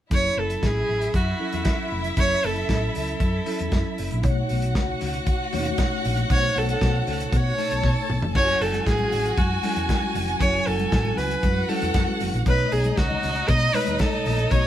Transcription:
0.10 fingered electric bass F#1, tine electric piano F#3 C#4 E4 A4, violin section E4 E5, viola C#5, kick, closed hi-hat
0.37 fingered electric bass F#1, viola A4
0.50 closed hi-hat
0.63 fingered electric bass A1, viola G#4, kick, snare, closed hi-hat
0.89 fingered electric bass A1
1.01 closed hi-hat
1.14 fingered electric bass F#2, viola F#4, kick, closed hi-hat
1.39 tine electric piano F#3 C#4 E4 A4
1.52 fingered electric bass E2, closed hi-hat
1.65 kick, snare, closed hi-hat
1.92 fingered electric bass F1
2.04 closed hi-hat
2.16 fingered electric bass F#1, tine electric piano F#3 C#4 E4 A4, viola C#5, kick, closed hi-hat
2.43 fingered electric bass F#1, viola A4, open hi-hat
2.56 closed hi-hat
2.69 fingered electric bass A1, kick, snare, closed hi-hat
2.95 fingered electric bass C#2, viola A4, open hi-hat
3.07 closed hi-hat
3.20 fingered electric bass F#2, kick, closed hi-hat
3.45 tine electric piano F#3 C#4 E4 A4, open hi-hat
3.59 fingered electric bass E2, closed hi-hat
3.72 fingered electric bass F#2, kick, snare, closed hi-hat
3.98 fingered electric bass F#1, open hi-hat
4.11 fingered electric bass A#1, closed hi-hat
4.22 fingered electric bass B1, tine electric piano B2 A3 D#4 C#5, violin section F#4 F#5, kick, closed hi-hat
4.49 fingered electric bass B1, open hi-hat
4.62 closed hi-hat
4.75 fingered electric bass C#2, kick, snare, closed hi-hat
5.01 fingered electric bass C#2, snare, open hi-hat
5.14 closed hi-hat
5.27 kick, closed hi-hat
5.53 fingered electric bass D#2, tine electric piano B2 A3 C#4 C#5, open hi-hat
5.60 tine electric piano D#4
5.65 closed hi-hat
5.78 kick, snare, closed hi-hat
6.05 fingered electric bass A#1, open hi-hat
6.17 closed hi-hat
6.30 fingered electric bass B1, tine electric piano B2 A3 D#4 C5, viola C#5, kick, closed hi-hat
6.37 tine electric piano C#5
6.56 fingered electric bass B1, viola A4, open hi-hat
6.69 viola A4, closed hi-hat
6.81 fingered electric bass B1, kick, snare, closed hi-hat
7.07 fingered electric bass C#2, viola A4, open hi-hat
7.20 closed hi-hat
7.32 fingered electric bass B2, viola C#5, kick, closed hi-hat
7.58 tine electric piano B2 A3 D#4 C#5, violin section A4 A5, open hi-hat
7.71 fingered electric bass B1, closed hi-hat
7.84 fingered electric bass B2, kick, snare
8.10 fingered electric bass B1, mid tom
8.22 fingered electric bass F1, floor tom
8.34 fingered electric bass F#1, tine electric piano F#3 C#4 E4 A4, violin section F#4 G#5, viola C#5, kick, crash, muted conga
8.48 muted conga
8.61 fingered electric bass F#1, viola A4, open hi-hat
8.73 closed hi-hat, high conga
8.87 fingered electric bass A1, viola G#4, kick, snare, closed hi-hat
8.99 muted conga, high conga, low conga
9.12 fingered electric bass A1, open hi-hat, low conga
9.25 closed hi-hat
9.37 fingered electric bass F#2, viola F#4, kick, closed hi-hat, high conga
9.63 tine electric piano F#3 C#4 E4 A4, open hi-hat, high conga
9.76 fingered electric bass E2, closed hi-hat, high conga
9.89 kick, snare, closed hi-hat
10.02 high conga
10.15 fingered electric bass F1, open hi-hat, low conga
10.28 closed hi-hat
10.40 fingered electric bass F#1, tine electric piano F#3 C#4 E4 A4, viola C#5, kick, closed hi-hat, muted conga
10.67 fingered electric bass F#1, viola A4, open hi-hat
10.79 closed hi-hat, high conga
10.92 fingered electric bass A1, kick, snare, closed hi-hat, muted conga
11.05 high conga, low conga
11.17 fingered electric bass C#2, viola B4, snare, open hi-hat, low conga
11.31 closed hi-hat
11.43 fingered electric bass F#2, violin section F#4 F#5, kick, closed hi-hat, muted conga, high conga
11.69 tine electric piano F#3 C#4 E4 A4, viola A4, open hi-hat, high conga
11.76 tine electric piano B4
11.82 fingered electric bass E2, closed hi-hat, high conga
11.94 fingered electric bass F#2, kick, snare, closed hi-hat, muted conga
12.08 muted conga, high conga
12.20 fingered electric bass F#1, open hi-hat, low conga
12.33 fingered electric bass A#1, closed hi-hat
12.46 fingered electric bass B1, tine electric piano B2 A3 D#4 C#5, violin section D#4 D#5, viola B4, kick, closed hi-hat, muted conga
12.72 fingered electric bass B1, viola G#4, open hi-hat
12.84 closed hi-hat, high conga
12.97 fingered electric bass C#2, viola F#4, kick, snare, closed hi-hat, muted conga
13.10 muted conga, high conga, low conga
13.23 fingered electric bass C#2, snare, open hi-hat, low conga
13.36 closed hi-hat
13.48 fingered electric bass B2, viola D#5, kick, closed hi-hat, muted conga, high conga
13.61 muted conga
13.74 tine electric piano B2 A3 D#4 C#5, viola B4, open hi-hat, high conga
13.86 fingered electric bass D#2, closed hi-hat, high conga
13.99 viola A4, kick, snare, closed hi-hat, muted conga
14.13 high conga
14.25 fingered electric bass A#1, open hi-hat, low conga
14.39 closed hi-hat
14.51 fingered electric bass B1, tine electric piano B2 A3 D#4 F#4, viola C#5, kick, closed hi-hat, muted conga

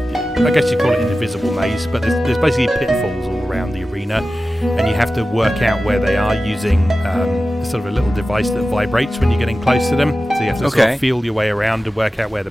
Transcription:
Already playing: steel-string acoustic guitar B2 B3 D#4 F#4, resonator guitar played with a steel bar D#5
0.15 resonator guitar played with a steel bar F#5
0.36 upright bass F#2, steel-string acoustic guitar B2 B3, resonator guitar played with a steel bar B4
0.79 steel-string acoustic guitar D#4, resonator guitar played with a steel bar D#5
0.98 steel-string acoustic guitar B2
1.41 steel-string acoustic guitar B3
1.62 steel-string acoustic guitar E2 G#4, upright bass E2, resonator guitar played with a steel bar E5
2.02 steel-string acoustic guitar B3, resonator guitar played with a steel bar C#5
2.25 steel-string acoustic guitar E2, resonator guitar played with a steel bar B4
2.68 resonator guitar played with a steel bar C5 C#5
2.88 upright bass B1, steel-string acoustic guitar B2 F#4, resonator guitar played with a steel bar D#5
3.32 steel-string acoustic guitar D#4
3.53 steel-string acoustic guitar B2
4.16 upright bass E2, steel-string acoustic guitar E2 G#4
4.61 steel-string acoustic guitar B3
4.79 steel-string acoustic guitar E2, resonator guitar played with a steel bar F#5
5.42 upright bass B1, steel-string acoustic guitar E2 G#3, resonator guitar played with a steel bar C#5
5.68 resonator guitar played with a steel bar E5
5.87 steel-string acoustic guitar B3
6.07 steel-string acoustic guitar E2, resonator guitar played with a steel bar C#5
6.29 resonator guitar played with a steel bar E5
6.50 steel-string acoustic guitar G#3
6.69 steel-string acoustic guitar E2 G#4, upright bass E2
6.90 resonator guitar played with a steel bar E5
7.13 steel-string acoustic guitar B3
7.34 steel-string acoustic guitar E2
7.95 upright bass B1, steel-string acoustic guitar E2 G#3
8.41 steel-string acoustic guitar B3
8.59 steel-string acoustic guitar E2
9.02 steel-string acoustic guitar G#3
9.21 upright bass E2, steel-string acoustic guitar E2 G#4
9.67 steel-string acoustic guitar B3, resonator guitar played with a steel bar G5
9.86 steel-string acoustic guitar E2
10.30 resonator guitar played with a steel bar G5
10.49 upright bass B1, steel-string acoustic guitar E2 G#3

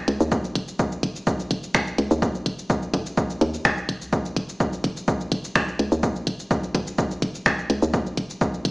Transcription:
0.08 fm bass C#2, closed hi-hat
0.20 fm bass D#2, cabasa
0.32 kick, cabasa
0.44 cabasa
0.55 fm bass D#1, closed hi-hat
0.68 cabasa
0.79 kick, cabasa
0.92 cabasa
1.03 fm bass D#1, closed hi-hat
1.16 cabasa
1.27 kick, cabasa
1.40 cabasa
1.51 fm bass D#1, closed hi-hat
1.63 cabasa
1.75 finger snap, kick, cabasa
1.87 cabasa
1.98 fm bass C#2, closed hi-hat
2.11 fm bass D#2, cabasa
2.22 kick, cabasa
2.35 cabasa
2.46 fm bass D#1, closed hi-hat
2.59 cabasa
2.70 kick, cabasa
2.82 cabasa
2.94 fm bass D#1, kick, closed hi-hat
3.06 cabasa
3.17 kick, cabasa
3.30 cabasa
3.41 fm bass D#2, closed hi-hat
3.54 cabasa
3.65 finger snap, kick, cabasa
3.78 cabasa
3.89 fm bass D#1, closed hi-hat
4.01 fm bass C#2, cabasa
4.13 kick, cabasa
4.25 cabasa
4.36 fm bass D#1, closed hi-hat
4.49 cabasa
4.60 kick, cabasa
4.73 cabasa
4.84 fm bass D#1, closed hi-hat
4.97 cabasa
5.08 kick, cabasa
5.21 cabasa
5.32 fm bass D#1, closed hi-hat
5.44 cabasa
5.55 finger snap, kick, cabasa
5.68 cabasa
5.79 fm bass C#2, closed hi-hat
5.92 fm bass D#2, cabasa
6.03 kick, cabasa
6.16 cabasa
6.27 fm bass D#1, closed hi-hat
6.40 cabasa
6.51 kick, cabasa
6.63 cabasa
6.75 fm bass D#1, kick, closed hi-hat
6.87 cabasa
6.98 kick, cabasa
7.11 cabasa
7.22 fm bass D#1, closed hi-hat
7.35 cabasa
7.46 finger snap, kick, cabasa
7.59 cabasa
7.70 fm bass C#2, closed hi-hat
7.82 fm bass D#2, cabasa
7.94 kick, cabasa
8.06 cabasa
8.17 fm bass D#1, closed hi-hat
8.30 cabasa
8.41 kick, cabasa
8.54 cabasa
8.65 fm bass D#1, closed hi-hat

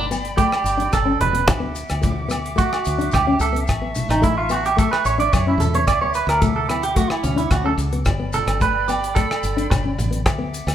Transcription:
Already playing: fingered electric bass G1, flute section D5 G5 B5
0.11 nylon-string guitar B3, closed hi-hat, low agogo, maracas
0.25 closed hi-hat, maracas
0.37 nylon-string guitar A3, clean electric guitar G4, kick, closed hi-hat, muted conga, maracas
0.52 cross-stick, low agogo
0.64 fingered electric bass G1, closed hi-hat, muted conga, maracas
0.78 nylon-string guitar D4, closed hi-hat, maracas
0.93 fingered electric bass G1, clean electric guitar A4, kick, cross-stick, closed hi-hat, high conga, low agogo, maracas
1.06 nylon-string guitar C#4
1.20 fingered electric bass E1, clean electric guitar B4, closed hi-hat, muted conga, high conga, low conga
1.33 nylon-string guitar B3, closed hi-hat, maracas
1.48 fingered electric bass D2, flute section E5 F#5 D6, kick, cross-stick, closed hi-hat, muted conga, low agogo, maracas
1.60 nylon-string guitar B3
1.75 closed hi-hat, maracas
1.88 fingered electric bass D2, cross-stick, closed hi-hat, low agogo, maracas
2.02 nylon-string guitar A3, kick, closed hi-hat, high conga, maracas
2.29 nylon-string guitar B3, cross-stick, closed hi-hat, low agogo, maracas
2.45 closed hi-hat, maracas
2.56 nylon-string guitar A3, clean electric guitar F#4, kick, closed hi-hat, muted conga, maracas
2.73 cross-stick, low agogo
2.85 fingered electric bass D2, closed hi-hat, maracas
2.98 nylon-string guitar D4, closed hi-hat, maracas
3.12 fingered electric bass D2, clean electric guitar G4, kick, cross-stick, closed hi-hat, high conga, low agogo, maracas
3.27 nylon-string guitar C#4
3.40 fingered electric bass C#2, clean electric guitar A4, closed hi-hat, muted conga, maracas
3.53 nylon-string guitar B3, closed hi-hat, maracas
3.67 fingered electric bass A1, flute section A5 C#6, kick, cross-stick, closed hi-hat, muted conga, low agogo, maracas
3.82 nylon-string guitar B3
3.95 closed hi-hat, high conga, maracas
4.09 fingered electric bass A1, clean electric guitar D#4, cross-stick, closed hi-hat, low agogo, maracas
4.22 nylon-string guitar A3, clean electric guitar E4, kick, closed hi-hat, maracas
4.38 clean electric guitar F4
4.49 nylon-string guitar B3, clean electric guitar F#4, closed hi-hat, low agogo, maracas
4.64 clean electric guitar G4, closed hi-hat, maracas
4.77 nylon-string guitar A3, clean electric guitar A4, kick, closed hi-hat, muted conga, maracas
4.91 clean electric guitar B4, cross-stick, low agogo
5.05 fingered electric bass A1, clean electric guitar C#5, closed hi-hat, muted conga, maracas
5.18 nylon-string guitar D4, clean electric guitar D5, closed hi-hat, maracas
5.32 fingered electric bass F#2, clean electric guitar C#5, kick, cross-stick, closed hi-hat, high conga, low agogo, maracas
5.47 nylon-string guitar C#4, clean electric guitar E4
5.58 fingered electric bass E2, clean electric guitar A4, closed hi-hat, muted conga, high conga, low conga, maracas
5.74 nylon-string guitar B3, clean electric guitar C#5, closed hi-hat, maracas
5.87 fingered electric bass D2, clean electric guitar D5, flute section F#5 D6, kick, cross-stick, closed hi-hat, muted conga, low agogo, maracas
6.01 nylon-string guitar B3, clean electric guitar C#5
6.14 clean electric guitar B4, closed hi-hat, maracas
6.27 fingered electric bass D2, clean electric guitar A#4, cross-stick, closed hi-hat, low agogo, maracas
6.41 nylon-string guitar A3, clean electric guitar A4, kick, closed hi-hat, high conga, maracas
6.56 clean electric guitar A4
6.69 nylon-string guitar B3, clean electric guitar E4, cross-stick, closed hi-hat, low agogo
6.82 clean electric guitar G4, closed hi-hat, maracas
6.96 nylon-string guitar A3, clean electric guitar F#4, kick, closed hi-hat, maracas
7.10 clean electric guitar E4, cross-stick, low agogo
7.23 fingered electric bass D2, clean electric guitar C#4, closed hi-hat, muted conga, high conga, maracas
7.36 nylon-string guitar D4, clean electric guitar E4, closed hi-hat, maracas
7.51 fingered electric bass D2, clean electric guitar F#4, kick, cross-stick, closed hi-hat, high conga, low agogo, maracas
7.65 nylon-string guitar C#4, clean electric guitar A4
7.78 fingered electric bass C#2, closed hi-hat, muted conga, maracas
7.92 nylon-string guitar B3, closed hi-hat, maracas
8.05 fingered electric bass G1, flute section D5 G5 B5, kick, cross-stick, closed hi-hat, low agogo, maracas
8.20 nylon-string guitar B3
8.33 clean electric guitar A4, closed hi-hat, high conga, maracas
8.47 fingered electric bass G1, cross-stick, closed hi-hat, low agogo, maracas
8.60 nylon-string guitar A3, clean electric guitar B4, kick, closed hi-hat, maracas
8.88 nylon-string guitar B3, clean electric guitar G4, closed hi-hat, low agogo, maracas
9.03 closed hi-hat, maracas
9.15 nylon-string guitar A3, clean electric guitar A4, kick, closed hi-hat, muted conga, maracas
9.31 cross-stick, low agogo
9.43 fingered electric bass G1, closed hi-hat, muted conga, maracas
9.57 nylon-string guitar D4, closed hi-hat, maracas
9.70 fingered electric bass G1, muted clean electric guitar stroke, kick, cross-stick, closed hi-hat, high conga, low agogo, maracas
9.84 nylon-string guitar C#4
9.98 fingered electric bass A1, closed hi-hat, muted conga, high conga, low conga, maracas
10.11 nylon-string guitar B3, closed hi-hat, maracas
10.24 fingered electric bass D2, flute section E5 F#5 D6, kick, cross-stick, closed hi-hat, low agogo, maracas
10.39 nylon-string guitar B3
10.54 closed hi-hat, maracas
10.67 fingered electric bass D2, cross-stick, closed hi-hat, low agogo, maracas

